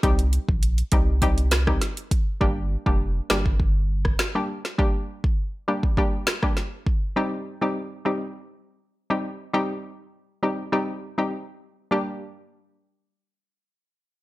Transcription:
<<
  \new Staff \with { instrumentName = "Synth pluck" } { \time 4/4 \key g \minor \tempo 4 = 101 <g c' ees' g'>4. <g c' ees' g'>8 <g c' ees' g'>8. <g c' ees' g'>16 r4 | <g bes d' g'>8. <g bes d' g'>8. <g bes d' g'>8 r4 r16 <g bes d' g'>16 r8 | <g bes d' g'>4. <g bes d' g'>8 <g bes d' g'>8. <g bes d' g'>16 r4 | <g c' ees' g'>8. <g c' ees' g'>8. <g c' ees' g'>8 r4 r16 <g c' ees' g'>16 r8 |
<g c' ees' g'>4. <g c' ees' g'>8 <g c' ees' g'>8. <g c' ees' g'>16 r4 | <g bes d' g'>1 | }
  \new Staff \with { instrumentName = "Sub bass" } { \clef bass \time 4/4 \key g \minor c,8. bes,,8. c,4. r4 | g,,8. f,,8. g,,4. r4 | r1 | r1 |
r1 | r1 | }
  \new DrumStaff \with { instrumentName = "Drums" } \drummode { \time 4/4 <hh bd>16 hh16 hh16 bd16 hh16 hh16 <hh bd>8 <hh bd>16 hh16 <hh ss sn>16 <bd ss>16 <hh sn>16 hh16 <hh bd>8 | bd8. bd16 r8 <ss sn>16 bd16 bd8. <bd ss>16 <ss sn>8. sn16 | bd8. bd16 r8. bd16 bd8 <ss sn>16 <bd ss>16 sn8 bd8 | r4 r4 r4 r4 |
r4 r4 r4 r4 | r4 r4 r4 r4 | }
>>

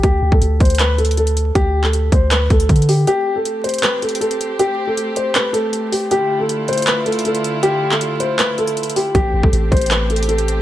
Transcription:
<<
  \new Staff \with { instrumentName = "Grand piano" } { \time 4/4 \key d \dorian \tempo 4 = 158 g'8. a'8. c''8 b'8 a'8 a'4 | g'8. a'8. c''8 b'8 a'4 g'8 | g'8. a'8. c''8 b'8 a'8 a'4 | g'8. a'8. c''8 b'8 a'4 g'8 |
g'8. a'8. c''8 b'8 a'8 a'4 | g'8. a'8. c''8 b'8 a'4 g'8 | g'8. a'8. c''8 b'8 a'8 a'4 | }
  \new Staff \with { instrumentName = "String section" } { \time 4/4 \key d \dorian << { r1 | r1 | <c' g'>1~ | <c' g'>1 |
<d e' f'>1~ | <d e' f'>1 | <c' g'>1 | } \\ { r1 | r1 | a1~ | a1~ |
a1~ | a1 | a1 | } >> }
  \new Staff \with { instrumentName = "808-style bass" } { \clef bass \time 4/4 \key d \dorian d,8 d,16 d,16 d,8 d,2~ d,8 | d,4. d,4 d,8 d4 | r1 | r1 |
r1 | r1 | a,,8 a,,16 a,,16 a,,8 a,,2~ a,,8 | }
  \new DrumStaff \with { instrumentName = "Drums" } \drummode { \time 4/4 <hh bd>8. bd16 hh8 <hh bd>32 hh32 hh32 hh32 \tuplet 3/2 { <hc hh>16 r16 r16 hh16 hh16 hh16 } hh16 hh16 hh8 | <hh bd>8. hc16 hh8 <hh bd>8 <hc hh>8 <hh bd>16 hh16 \tuplet 3/2 { <hh bd>16 hh16 hh16 hho16 r16 r16 } | hh4 hh8 hh32 hh32 hh32 hh32 \tuplet 3/2 { <hc hh>16 r16 r16 hh16 hh16 hh16 } hh16 hh16 hh8 | hh4 hh8 hh8 <hc hh>8 hh8 hh8 hho8 |
hh4 hh8 hh32 hh32 hh32 hh32 \tuplet 3/2 { <hc hh>16 r16 r16 hh16 hh16 hh16 } hh16 hh16 hh8 | hh8. hc16 hh8 hh8 <hc hh>8 hh16 hh16 \tuplet 3/2 { hh16 hh16 hh16 hho16 r16 r16 } | <hh bd>8. bd16 hh8 <hh bd>32 hh32 hh32 hh32 \tuplet 3/2 { <hc hh>16 r16 r16 hh16 hh16 hh16 } hh16 hh16 hh8 | }
>>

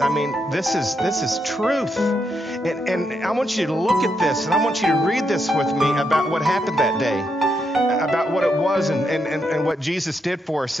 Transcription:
\new Staff \with { instrumentName = "Grand piano" } { \time 6/8 \key a \dorian \tempo 4. = 62 << { b''8 a''8 g''8 fis''4 e''8 | b'2~ b'8 r8 | \key d \major b''8 a''8 a''8 g''4 g''8 | d'''8 cis'''8 b''8 a''4 a''8 |
fis''8 e''8 d''8 cis''4 b'8 | } \\ { a16 c'16 e'16 c'16 e'16 c'16 a16 e'16 c'16 e'16 c'16 e'16 | gis16 b16 e'16 b16 e'16 b16 a16 a16 c'16 a16 c'16 a16 | fis16 a16 d'16 a16 d'16 a16 e16 a16 cis'16 a16 cis'16 a16 | d16 a16 fis'16 a16 fis'16 a16 a16 cis'16 g'16 cis'16 g'16 cis'16 |
b16 d'16 fis'16 d'16 fis'16 d'16 g16 d'16 e'16 d'16 e'16 d'16 | } >> }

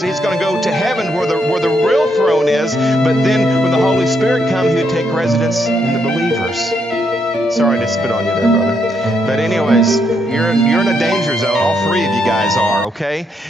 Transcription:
<<
  \new Staff \with { instrumentName = "Violin" } { \time 6/8 \key d \minor \tempo 4. = 47 a''8. g''16 f''4 c''8 d''8 | e''2~ e''8 c''8 | d''8 f''8 g''8 f''8 e''8 d''8 | e''2~ e''8 r8 |
f''8 g''8 c'''8 bes''8 a''8 bes''8 | }
  \new Staff \with { instrumentName = "Nylon-string guitar" } { \time 6/8 \key d \minor d16 f16 a16 f16 f'16 a'16 f'16 a'16 f'16 a'16 f'16 a16 | c16 e16 a16 e16 e'16 a'16 e'16 a'16 e'16 a'16 e'16 a16 | bes,16 f16 bes16 f16 f'16 bes'16 f'16 bes'16 f'16 bes'16 f'16 bes16 | g,16 e16 g16 bes16 g'16 bes'16 a,16 e16 g16 bes16 g'16 bes'16 |
bes,16 bes16 f16 d'16 f'16 d''16 g,16 g16 e16 e'16 e16 e''16 | }
>>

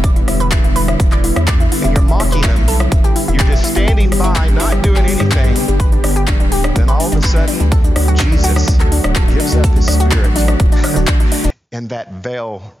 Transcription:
<<
  \new Staff \with { instrumentName = "Synth pluck" } { \time 4/4 \key e \minor \tempo 4 = 125 d''16 e'16 e'16 b'16 e'16 e'16 b'16 e'16 e'16 d''16 e'16 e'16 d''16 e'16 e'16 e'16 | d''16 e'16 e'16 b'16 e'16 e'16 a'16 e'16 e'16 g'16 e'16 e'16 g'16 e'16 e'16 e'16 | g'16 g16 g16 e'16 g16 g16 e'16 g16 g16 g'16 g16 g16 g'16 g16 g16 g16 | b'16 d'16 d'16 g'16 d'16 d'16 g'16 d'16 d'16 b'16 d'16 d'16 b'16 d'16 d'16 d'16 |
a'16 d'16 d'16 fis'16 d'16 d'16 fis'16 d'16 d'16 a'16 d'16 d'16 a'16 d'16 d'16 d'16 | a'16 d'16 d'16 fis'16 d'16 d'16 d'16 d'16 d'16 d'16 d'16 d'16 d'16 d'16 d'16 d'16 | }
  \new Staff \with { instrumentName = "Analog synth pad" } { \clef bass \time 4/4 \key e \minor <d g b e'>1~ | <d g b e'>1 | <d g b g'>1~ | <d g b g'>1 |
<d fis a fis'>1~ | <d fis a fis'>1 | }
  \new Staff \with { instrumentName = "Sub bass" } { \clef bass \time 4/4 \key e \minor e,,8 e,,8. e,,8. e,,8. e,8. r16 e,,16~ | e,,8 e,,8. b,,8. e,,16 r8 e,,8. r16 g,,16~ | g,,8 g,,8. g,,8. g,,8. g,8. r16 g,,16~ | g,,8 g,,8. d,,8. g,,16 r8 g,,8. r16 d,16~ |
d,8 d,8. d,8. d,8. d,,8. r16 d,16~ | d,8 d,8. a,,8. d,,16 r8 d,,16 r8. e,,16 | }
  \new DrumStaff \with { instrumentName = "Drums" } \drummode { \time 4/4 <hh bd>16 hh16 <hho ss>16 hh16 <hc hh bd>16 hh16 hho16 ss16 <hh bd>16 <hc hh>16 hho16 <hh ss>16 <hc hh bd>16 hh16 hho16 hh16 | <hh bd>16 hh16 <hho ss>16 hh16 <hc hh bd>16 hh16 hho16 ss16 <hh bd>16 hh16 hho16 hh16 <hc hh bd>16 hh16 hho16 hh16 | <hh bd>16 hh16 <hho ss>16 hh16 <hc hh bd>16 hh16 hho16 ss16 <hh bd>16 <hc hh>16 hho16 <hh ss>16 <hc hh bd>16 hh16 hho16 hh16 | <hh bd>16 hh16 <hho ss>16 hh16 <hc hh bd>16 hh16 hho16 <hh ss>16 <hh bd>16 hh16 hho16 hh16 <hc hh bd>16 hh16 hho16 hh16 |
<hh bd>16 hh16 <hho ss>16 hh16 <hc hh bd>16 hh16 hho16 ss16 <hh bd>16 <hc hh>16 hho16 <hh ss>16 <hc hh bd>16 hh16 hho16 hh16 | <hh bd>16 hh16 <hho ss>16 hh16 <hc hh bd>16 hh16 hho16 <hh ss>16 <hh bd>16 hh16 <hho ss>16 hh16 <hc hh bd>16 hh16 hho16 hh16 | }
>>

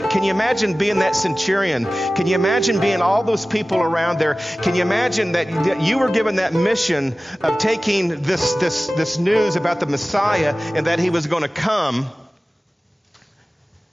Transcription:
<<
  \new Staff \with { instrumentName = "Lute" } { \time 3/4 \key f \major \tempo 4 = 64 a'8 bes'8 a'4 g'4 | f'4 e'4 f'4 | \key e \phrygian a'8 c''8 b'4 a'4 | b'8 c''8 b'4 a'4 | }
  \new Staff \with { instrumentName = "Lute" } { \time 3/4 \key f \major <f, a c'>4 <f, a c'>4 <g, bes c'>4 | <a, a c'>2 <a, a c'>4 | \key e \phrygian <f, a d'>2 <fis, b dis'>4 | <e, gis d'>4 <e, gis d'>4 <a, e c'>4 | }
>>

